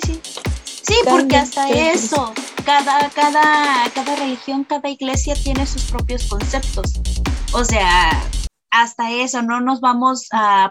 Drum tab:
HH |xxoxxxoxxooxxxox|xxoxxxoxxxoxxxox|xxoxxxox--------|xxoxxxoxxxoxxxox|
SD |o---o---o---o---|o-o-o-o-o-o-o-o-|oooooooo--------|----o-------o---|
BD |o---o---o---o---|o---o---o---o---|o---o-----------|o---o---o---o---|

HH |xxoxxxoxxooxxxox|
SD |----o-------o---|
BD |o---o---o---o---|